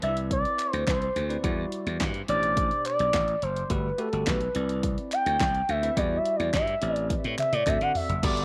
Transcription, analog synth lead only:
0.03 0.16 E5 loud
0.32 0.73 D5 loud
0.73 0.84 C5 loud
0.88 1.41 C5 medium
2.29 2.82 D5 loud
2.86 3.44 D5 loud
3.43 3.72 C5 loud
3.71 4.01 B4 medium
4.00 4.30 A4 medium
4.28 4.84 B4 medium
5.13 5.71 G5 loud
5.70 5.99 E5 loud
5.98 6.18 D5 medium
6.17 6.38 E5 medium
6.36 6.54 D5 medium
6.55 6.96 E5 medium
6.96 7.07 D5 medium
7.39 7.55 E5 medium
7.53 7.69 D5 medium
7.68 7.84 E5 loud
7.83 7.95 F#5 loud
7.96 8.26 E5 medium
8.24 8.44 D5 medium

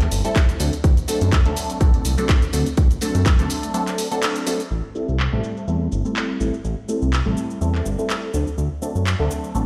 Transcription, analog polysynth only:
0.00 0.21 G3 medium
0.00 0.21 A3 medium
0.00 0.22 C4 medium
0.00 0.22 E4 medium
0.00 0.22 A4 loud
0.24 0.57 G3 medium
0.24 0.57 A3 medium
0.24 0.57 C4 medium
0.24 0.57 E4 medium
0.24 0.57 A4 loud
0.59 0.73 F#3 medium
0.59 0.74 A3 medium
0.59 0.74 C4 medium
0.59 0.74 D4 medium
0.59 0.74 A4 medium
1.08 1.29 F#3 loud
1.08 1.29 A3 medium
1.08 1.29 C4 medium
1.08 1.29 D4 medium
1.08 1.29 A4 loud
1.45 1.78 F#3 loud
1.45 1.78 A3 medium
1.45 1.78 C4 medium
1.45 1.78 D4 medium
1.45 1.78 A4 loud
1.80 2.15 F#3 medium
1.80 2.15 A3 medium
1.80 2.15 C4 medium
1.80 2.15 D4 medium
1.80 2.15 A4 loud
2.18 2.50 F#3 medium
2.18 2.50 A3 medium
2.18 2.51 C4 medium
2.18 2.51 D4 medium
2.18 2.51 A4 medium
2.53 2.67 F#3 medium
2.53 2.67 A3 medium
2.53 2.67 C4 medium
2.53 2.67 D4 medium
2.53 2.67 A4 medium
3.01 3.22 F#3 loud
3.01 3.22 A3 medium
3.01 3.22 C4 medium
3.01 3.23 D4 medium
3.01 3.23 A4 loud
3.39 3.71 F#3 medium
3.39 3.71 A3 medium
3.39 3.72 C4 medium
3.39 3.72 D4 medium
3.39 3.72 A4 loud
3.74 4.08 F#3 medium
3.74 4.08 A3 medium
3.74 4.08 C4 medium
3.74 4.08 D4 medium
3.74 4.09 A4 medium
4.11 4.44 F#3 medium
4.11 4.44 A3 medium
4.11 4.44 C4 medium
4.11 4.44 D4 medium
4.11 4.44 A4 medium
4.46 4.60 F#3 medium
4.46 4.61 A3 medium
4.46 4.61 C4 medium
4.46 4.61 D4 medium
4.46 4.61 A4 medium
4.95 5.16 G3 medium
4.95 5.16 A3 medium
4.95 5.16 C4 medium
4.95 5.16 E4 medium
4.95 5.16 A4 loud
5.32 5.65 G3 loud
5.32 5.65 A3 medium
5.32 5.65 C4 medium
5.32 5.65 E4 medium
5.32 5.65 A4 loud
5.67 6.02 G3 medium
5.67 6.02 A3 medium
5.67 6.02 C4 medium
5.67 6.02 E4 medium
5.67 6.02 A4 medium
6.05 6.38 G3 medium
6.05 6.38 A3 medium
6.05 6.38 C4 medium
6.05 6.38 E4 medium
6.05 6.38 A4 medium
6.40 6.54 G3 medium
6.40 6.54 A3 medium
6.40 6.54 C4 medium
6.40 6.54 E4 medium
6.40 6.54 A4 medium
6.88 7.09 G3 loud
6.88 7.09 A3 medium
6.88 7.09 C4 medium
6.88 7.10 E4 medium
6.88 7.10 A4 loud
7.26 7.58 G3 medium
7.26 7.59 A3 medium
7.26 7.59 C4 medium
7.26 7.59 E4 medium
7.26 7.59 A4 loud
7.61 7.95 G3 medium
7.61 7.95 A3 medium
7.61 7.96 C4 medium
7.61 7.96 E4 medium
7.61 7.96 A4 medium
7.98 8.31 G3 medium
7.98 8.31 A3 medium
7.98 8.31 C4 medium
7.98 8.31 E4 medium
7.98 8.31 A4 medium
8.33 8.48 F#3 medium
8.33 8.48 A3 medium
8.33 8.48 C4 medium
8.33 8.48 D4 medium
8.33 8.48 A4 medium
8.82 9.03 F#3 medium
8.82 9.03 A3 medium
8.82 9.03 C4 medium
8.82 9.03 D4 medium
8.82 9.03 A4 loud
9.19 9.52 F#3 loud
9.19 9.52 A3 medium
9.19 9.52 C4 medium
9.19 9.52 D4 medium
9.19 9.52 A4 loud
9.54 9.65 F#3 medium
9.54 9.65 A3 medium
9.54 9.65 C4 medium
9.54 9.65 D4 medium
9.54 9.65 A4 medium

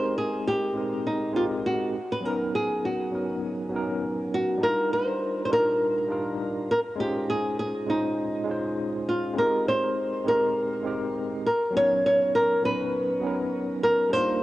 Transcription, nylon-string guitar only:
0.00 0.15 C5 loud
0.18 0.45 G#4 medium
0.47 1.08 G4 loud
1.07 1.36 D#4 medium
1.36 1.44 F4 medium
1.66 2.12 F#4 medium
2.12 2.25 B4 medium
2.25 2.54 A#4 loud
2.55 2.85 G#4 medium
2.85 3.40 F#4 medium
4.34 4.64 F#4 medium
4.63 4.93 A#4 loud
4.93 5.44 C5 loud
5.45 5.51 C5 medium
5.53 6.70 A#4 loud
6.71 6.79 A#4 medium
7.00 7.30 G4 loud
7.30 7.58 G#4 medium
7.59 7.90 G#4 medium
7.90 8.44 D#4 medium
9.09 9.38 F4 medium
9.38 9.68 A#4 loud
9.68 10.28 C5 loud
10.28 11.45 A#4 loud
11.46 11.76 A#4 medium
11.77 12.03 C#5 loud
12.06 12.33 C#5 loud
12.35 12.65 A#4 medium
12.65 13.20 B4 loud
13.83 14.13 A#4 loud
14.13 14.42 C5 loud

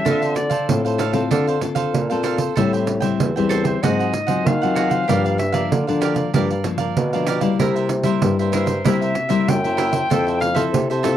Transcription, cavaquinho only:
0.05 0.20 D4 medium
0.05 0.20 A4 medium
0.05 0.21 C5 medium
0.05 0.20 F5 medium
0.22 0.34 A4 soft
0.22 0.35 C5 soft
0.22 0.35 F5 soft
0.35 muted cavaquinho stroke soft
0.50 0.83 A4 medium
0.50 0.82 C5 medium
0.50 0.81 F5 medium
0.85 0.98 A4 soft
0.85 0.99 C5 soft
0.85 0.99 F5 soft
0.98 1.14 D4 medium
0.98 1.14 A4 medium
0.98 1.13 C5 medium
0.98 1.12 F5 medium
1.13 1.30 A4 soft
1.13 1.29 C5 soft
1.13 1.29 F5 soft
1.31 1.46 D4 medium
1.31 1.46 A4 medium
1.31 1.47 C5 medium
1.31 1.46 F5 medium
1.47 1.60 A4 soft
1.47 1.61 C5 soft
1.47 1.61 F5 medium
1.61 muted cavaquinho stroke soft
1.75 2.08 A4 medium
1.75 2.08 C5 medium
1.75 2.07 F5 medium
2.10 2.23 A4 soft
2.10 2.24 C5 soft
2.10 2.24 F5 medium
2.23 2.39 D4 medium
2.23 2.39 A4 medium
2.23 2.38 C5 medium
2.23 2.36 F5 medium
2.37 2.54 A4 soft
2.37 2.55 C5 soft
2.37 2.54 F5 soft
2.56 2.71 A4 medium
2.56 2.71 C5 medium
2.56 2.72 E5 medium
2.56 2.72 G5 medium
2.73 2.86 C5 soft
2.73 2.86 E5 soft
2.73 2.87 G5 medium
2.87 muted cavaquinho stroke soft
3.00 3.34 C5 medium
3.00 3.33 E5 medium
3.00 3.33 G5 medium
3.36 3.49 C5 soft
3.36 3.50 E5 soft
3.36 3.50 G5 medium
3.49 3.65 A4 medium
3.49 3.65 C5 medium
3.49 3.64 E5 medium
3.49 3.63 G5 medium
3.64 3.81 C5 soft
3.64 3.81 E5 soft
3.64 3.80 G5 soft
3.83 3.97 F#4 medium
3.83 3.97 G#4 medium
3.83 3.98 C5 medium
3.83 3.98 F#5 medium
3.99 4.12 G#4 soft
3.99 4.12 C5 soft
3.99 4.13 F#5 soft
4.13 muted cavaquinho stroke soft
4.27 4.59 G#4 medium
4.27 4.59 C5 medium
4.27 4.58 F#5 medium
4.62 4.75 G#4 soft
4.62 4.76 C5 soft
4.62 4.76 F#5 medium
4.75 4.91 F#4 medium
4.75 4.91 G#4 medium
4.75 4.90 C5 medium
4.75 4.88 F#5 medium
4.90 5.07 G#4 soft
4.90 5.06 C5 soft
4.90 5.06 F#5 soft
5.08 5.22 G4 medium
5.08 5.23 A#4 medium
5.08 5.23 D5 medium
5.08 5.23 F5 medium
5.24 5.38 A#4 soft
5.24 5.38 D5 soft
5.24 5.38 F5 soft
5.38 muted cavaquinho stroke soft
5.52 5.85 A#4 medium
5.52 5.85 D5 medium
5.52 5.84 F5 medium
5.87 6.01 A#4 soft
5.87 6.01 D5 soft
5.87 6.02 F5 soft
6.01 6.16 G4 medium
6.01 6.16 A#4 medium
6.01 6.15 D5 medium
6.01 6.13 F5 medium
6.15 6.32 A#4 soft
6.15 6.32 D5 soft
6.15 6.31 F5 medium
6.34 6.48 G4 medium
6.34 6.49 A#4 medium
6.34 6.49 D5 medium
6.34 6.49 F5 medium
6.51 6.63 A#4 soft
6.51 6.64 D5 soft
6.51 6.64 F5 soft
6.64 muted cavaquinho stroke soft
6.78 7.11 A#4 medium
6.78 7.10 D5 medium
6.78 7.10 F5 medium
7.13 7.26 A#4 soft
7.13 7.27 D5 medium
7.13 7.27 F5 medium
7.27 7.42 G4 medium
7.27 7.42 A#4 medium
7.27 7.41 D5 medium
7.27 7.39 F5 medium
7.41 7.58 A#4 soft
7.41 7.57 D5 soft
7.41 7.57 F5 soft
7.59 7.74 E4 medium
7.59 7.74 A#4 medium
7.59 7.75 C5 medium
7.59 7.74 E5 medium
7.76 7.89 A#4 soft
7.76 7.89 C5 medium
7.76 7.89 E5 medium
7.90 muted cavaquinho stroke soft
8.04 8.37 A#4 medium
8.04 8.36 C5 medium
8.04 8.35 E5 medium
8.39 8.52 A#4 soft
8.39 8.53 C5 soft
8.39 8.53 E5 medium
8.52 8.67 E4 medium
8.52 8.67 A#4 medium
8.52 8.66 C5 medium
8.52 8.65 E5 medium
8.66 8.83 A#4 soft
8.66 8.83 C5 soft
8.66 8.82 E5 soft
8.84 8.99 E4 medium
8.84 9.00 A#4 medium
8.84 9.00 C5 medium
8.84 9.00 E5 medium
9.01 9.14 A#4 soft
9.01 9.14 C5 soft
9.01 9.15 E5 medium
9.15 muted cavaquinho stroke soft
9.29 9.62 A#4 medium
9.29 9.61 C5 medium
9.29 9.61 E5 medium
9.64 9.77 A#4 soft
9.64 9.77 C5 soft
9.64 9.78 E5 medium
9.77 9.93 E4 medium
9.77 9.93 A#4 medium
9.77 9.91 C5 medium
9.77 9.90 E5 medium
9.92 10.09 A#4 soft
9.92 10.08 C5 soft
9.92 10.08 E5 soft
10.10 10.25 F4 medium
10.10 10.25 A4 medium
10.10 10.26 C5 medium
10.10 10.25 E5 medium
10.27 10.39 A4 soft
10.27 10.40 C5 soft
10.27 10.40 E5 medium
10.40 muted cavaquinho stroke soft
10.55 10.87 A4 medium
10.55 10.87 C5 medium
10.55 10.86 E5 medium
10.90 11.03 A4 soft
10.90 11.03 C5 soft
10.90 11.04 E5 medium
11.03 11.16 F4 medium
11.03 11.16 A4 medium
11.03 11.16 C5 medium
11.03 11.16 E5 medium

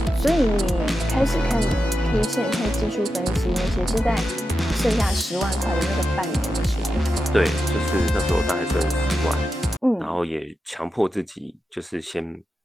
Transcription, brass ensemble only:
0.69 2.31 C#4 loud
0.69 2.31 A4 medium
0.69 2.31 B4 loud
2.33 2.72 C#4 medium
2.33 2.72 A4 medium
2.33 2.72 B4 loud
3.97 4.47 C#4 medium
3.97 4.47 A4 medium
3.97 4.47 B4 loud
5.62 6.01 D4 medium
5.62 6.01 F4 medium
5.62 6.01 C5 loud
6.03 6.17 D4 medium
6.03 6.17 F4 medium
6.03 6.17 C5 loud
7.26 8.88 D4 loud
7.26 8.88 F4 loud
7.26 8.88 C5 loud
8.90 9.29 D4 medium
8.90 9.29 F4 medium
8.90 9.29 C5 loud
9.32 9.46 D4 loud
9.32 9.46 F4 medium
9.32 9.46 C5 loud

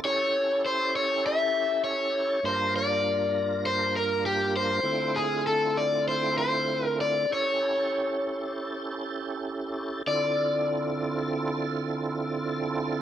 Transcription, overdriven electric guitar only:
0.05 0.61 C#5 loud
0.66 0.95 C5 medium
0.96 1.26 C#5 medium
1.26 1.84 E5 loud
1.84 2.45 C#5 loud
2.46 2.73 C5 loud
2.76 3.65 D5 loud
3.66 3.93 C5 loud
3.96 4.25 A#4 loud
4.26 4.53 G4 medium
4.57 5.17 C5 loud
5.16 5.43 G#4 medium
5.47 5.77 A4 medium
5.77 6.05 D5 medium
6.08 6.35 C5 medium
6.38 6.87 C5 medium
6.87 7.01 A#4 medium
7.01 7.33 D5 medium
7.33 9.30 C#5 medium
10.08 13.01 D5 medium

